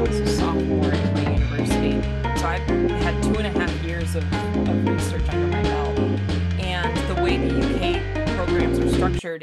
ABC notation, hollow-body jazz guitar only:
X:1
M:4/4
L:1/8
Q:"Swing" 1/4=183
K:Bbmix
V:1 name="Hollow-body jazz guitar"
z4 z [E,=A,D]3 | z2 [A,A]3 [B,B]3 | [F,F] [A,A] [A,A]3 z3 | z2 [A,A]3 [B,B]3 |
[F,F] [A,A] [A,A]3 z3 | z [B,B] [_D_d] [Ff] [Gg] [B,B] [Dd] [Ff] | [Gg] [Ee] [B,B] [F,F]4- [F,F] |]